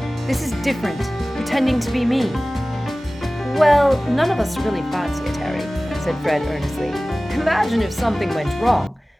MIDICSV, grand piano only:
0, 0, Header, 1, 2, 480
1, 0, Start_track
1, 0, Key_signature, -2, "major"
1, 0, Tempo, 678733
1, 1322, Time_signature, 4, 2, 24, 8
1, 6273, End_track
2, 0, Start_track
2, 0, Title_t, "Grand piano"
2, 0, Program_c, 0, 0
2, 589, Note_on_c, 0, 67, 100
2, 624, Note_off_c, 0, 67, 0
2, 700, Note_on_c, 0, 67, 93
2, 934, Note_off_c, 0, 67, 0
2, 956, Note_on_c, 0, 62, 85
2, 1066, Note_on_c, 0, 63, 98
2, 1083, Note_off_c, 0, 62, 0
2, 1176, Note_on_c, 0, 62, 92
2, 1198, Note_off_c, 0, 63, 0
2, 1211, Note_off_c, 0, 62, 0
2, 1313, Note_on_c, 0, 58, 88
2, 1658, Note_on_c, 0, 60, 96
2, 1689, Note_off_c, 0, 58, 0
2, 2023, Note_on_c, 0, 62, 91
2, 2041, Note_off_c, 0, 60, 0
2, 2079, Note_off_c, 0, 62, 0
2, 2271, Note_on_c, 0, 65, 93
2, 2399, Note_on_c, 0, 67, 82
2, 2400, Note_off_c, 0, 65, 0
2, 2495, Note_off_c, 0, 67, 0
2, 2506, Note_on_c, 0, 67, 97
2, 2602, Note_off_c, 0, 67, 0
2, 2613, Note_on_c, 0, 67, 94
2, 2850, Note_off_c, 0, 67, 0
2, 2871, Note_on_c, 0, 63, 87
2, 2906, Note_off_c, 0, 63, 0
2, 2983, Note_on_c, 0, 65, 99
2, 3093, Note_on_c, 0, 63, 86
2, 3103, Note_off_c, 0, 65, 0
2, 3129, Note_off_c, 0, 63, 0
2, 3226, Note_on_c, 0, 60, 103
2, 3567, Note_on_c, 0, 62, 101
2, 3568, Note_off_c, 0, 60, 0
2, 3918, Note_off_c, 0, 62, 0
2, 3937, Note_on_c, 0, 63, 97
2, 4144, Note_off_c, 0, 63, 0
2, 4157, Note_on_c, 0, 63, 69
2, 4180, Note_on_c, 0, 62, 99
2, 4194, Note_off_c, 0, 63, 0
2, 4306, Note_on_c, 0, 60, 80
2, 4315, Note_off_c, 0, 62, 0
2, 4342, Note_off_c, 0, 60, 0
2, 4415, Note_on_c, 0, 69, 108
2, 4520, Note_off_c, 0, 69, 0
2, 4530, Note_on_c, 0, 69, 99
2, 4588, Note_off_c, 0, 69, 0
2, 4790, Note_on_c, 0, 66, 88
2, 4899, Note_on_c, 0, 67, 100
2, 4907, Note_off_c, 0, 66, 0
2, 5010, Note_on_c, 0, 65, 95
2, 5034, Note_off_c, 0, 67, 0
2, 5248, Note_off_c, 0, 65, 0
2, 5385, Note_on_c, 0, 69, 93
2, 5420, Note_off_c, 0, 69, 0
2, 5497, Note_on_c, 0, 69, 90
2, 5554, Note_off_c, 0, 69, 0
2, 5758, Note_on_c, 0, 65, 85
2, 5866, Note_on_c, 0, 67, 97
2, 5883, Note_off_c, 0, 65, 0
2, 5901, Note_off_c, 0, 67, 0
2, 5976, Note_on_c, 0, 65, 92
2, 6212, Note_off_c, 0, 65, 0
2, 6273, End_track
0, 0, End_of_file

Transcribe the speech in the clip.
this is different, pretending to be me. Well, none of us really fancy it, Harry, said Fred earnestly. Imagine if something went wrong